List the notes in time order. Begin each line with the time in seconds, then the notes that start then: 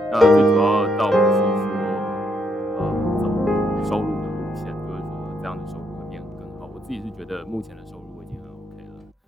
Already playing: G#2 D#3 C5 D#5 F5
0.21 G#2 G4 A#4
1.12 G3 G#4 C5
2.80 G#1
2.92 D#2
3.03 F3
3.15 G#3
3.26 A#3
3.37 C4
3.47 G#4